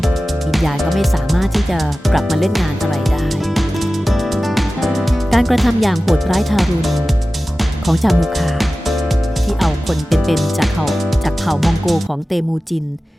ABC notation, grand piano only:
X:1
M:4/4
L:1/8
Q:1/4=119
K:Ddor
V:1 name="Grand piano"
[CFAd]3 [CFAd]4- [CFAd] | [B,EGd]3 [B,EGd]4- [B,EGd] | [B,EGd]3 [B,EGd]4- [B,EGd] | [CFAd]3 [CFAd]4- [CFAd] |
[CFAd]3 [CFAd]4- [CFAd] | [B,EGd]3 [B,EGd]4- [B,EGd] |]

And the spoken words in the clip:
วิญญาณก็ไม่สามารถที่จะกลับมาเล่นงานอะไรได้การกระทำอย่างโหดร้ายทารุณของจามูคาที่เอาคนเป็นๆจากเขาจากเผ่ามองโกของเตมูจิน